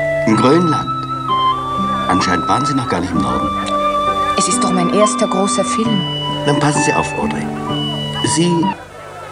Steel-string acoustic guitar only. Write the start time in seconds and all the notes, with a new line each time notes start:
Already playing: D3
0.31 C3
0.80 E4
1.29 G4
1.77 G3
3.15 G2
3.62 D4
4.07 G4
4.52 B3
5.85 D3
6.29 D4
6.75 G4
7.21 A3
7.69 D3
8.61 G3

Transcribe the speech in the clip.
In Grönland. Anscheinend waren Sie noch gar nicht im Norden. Es ist doch mein erster großer Film. Dann passen Sie auf, Audrey. Sie.